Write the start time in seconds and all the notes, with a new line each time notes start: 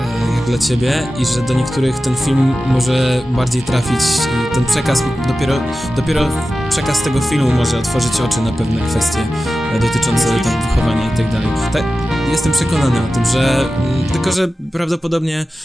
Already playing: A#1
0.06 A#4
0.21 D4 F4 A#4, high conga, short guiro
0.38 short guiro
0.54 D2, long guiro
0.87 A#1 D4 F4 G4, high conga, short guiro
1.04 short guiro
1.12 D5
1.20 G#1 C5, long guiro
1.53 C4 D#4 G#4, high conga, short guiro
1.71 A#4, short guiro
1.87 C2 G#4, long guiro
2.20 G#1 C4 D#4 G4 G#4, high conga, short guiro
2.36 F4, short guiro
2.52 A#1 F4 G#4 A#4, low conga, long guiro
2.68 A#1 F4 G#4 A#4, low conga, long guiro
2.86 G#4
3.34 A#1 F4 G#4 A#4, low conga, long guiro
3.67 A#1 F4 G#4 A#4, low conga, long guiro
3.85 D#2 G4, high conga, low conga, long guiro
4.01 high conga
4.17 D#4 G4 A#4, high conga, short guiro
4.34 short guiro
4.50 A#1 A#4, high conga, low conga, long guiro
4.68 A#1 G#4
4.84 A#1 D#4 G4 C5, high conga, short guiro
5.01 short guiro
5.17 D#2 F4, high conga, long guiro
5.49 D#4 G4 C5, high conga, short guiro
5.67 short guiro
5.83 A#1, high conga, low conga, long guiro
6.00 A#1, high conga
6.15 D#2 D#4 G4 A#4, high conga, low conga, short guiro
6.32 F4, short guiro
6.49 G#1 G4, high conga, low conga, long guiro
6.81 D#4 G#4 C5, high conga, short guiro
7.00 short guiro
7.14 D#2 G#4, high conga, low conga, long guiro
7.30 D#2, high conga
7.48 D#2 D#4 G4 G#4 A#4, high conga, short guiro
7.65 short guiro
7.81 G#1 F4, high conga, long guiro
7.98 high conga
8.14 D#4 G#4 C5, high conga, short guiro
8.30 short guiro
8.47 D#2, high conga, low conga, long guiro
8.64 D#2, high conga
8.80 D#2 D#4 G#4 A#4, high conga, low conga, short guiro
8.97 F4, short guiro
9.13 D#2 G4, high conga, long guiro
9.30 G#4, high conga
9.45 D#4 G4 A#4, high conga, short guiro
9.64 short guiro
9.80 A#1 A#4, high conga, low conga, long guiro
9.96 A#1, high conga
10.12 A#1 D#4 G4 A#4, high conga, short guiro
10.30 short guiro
10.45 D#2 F4, high conga, long guiro
10.77 D#4 G4 C5, high conga, short guiro
10.96 short guiro
11.12 A#1, high conga, low conga, long guiro
11.29 A#1
11.44 A#1 D#4 G4 C5, high conga, short guiro
11.60 F4, short guiro
11.76 A#1 G4, high conga, low conga, long guiro
12.08 D4 F4 A#4, high conga, short guiro
12.27 short guiro
12.41 F2 A#4, high conga, low conga, long guiro
12.60 F2, high conga
12.75 F2 D4 F4 G#4 A#4, high conga, low conga, short guiro
12.91 G4, short guiro
13.08 A#1 F4, high conga, long guiro
13.43 D4 F4 A#4, high conga, short guiro
13.59 short guiro
13.76 F2, high conga, low conga, long guiro
13.94 F2, high conga
14.09 F2 D4 F4 A#4, high conga, low conga, short guiro
14.26 short guiro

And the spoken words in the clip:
y, jak dla ciebie i że do niektórych ten film może bardziej trafić, y, ten przekaz dopiero, dopiero przekaz tego filmu może otworzyć oczy na pewne kwestie e, dotyczące Myślisz? tam wychowania i tak dalej. Ta, jestem przekonany o tym, że mm, tylko, że prawdopodobnie